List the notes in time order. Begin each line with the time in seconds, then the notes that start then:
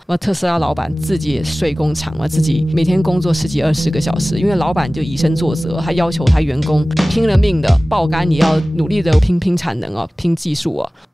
0.57 D#2
0.92 D#3
1.27 D#2
2.33 D#3
3.41 C#2
3.78 E3
4.13 C#2
5.19 E3
6.27 D#2, kick, closed hi-hat
6.62 D#3, closed hi-hat
6.97 D#2, cross-stick, snare, closed hi-hat
7.35 kick
7.68 kick, closed hi-hat
8.04 D#3
8.41 cross-stick, snare, closed hi-hat
9.12 C#2, kick, closed hi-hat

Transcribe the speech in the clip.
那特斯拉老板自己也睡工厂嘛，自己每天工作十几二十个小时，因为老板就以身作则，他要求他员工拼了命的爆肝，你要努力的拼拼产能哦，拼技术哦。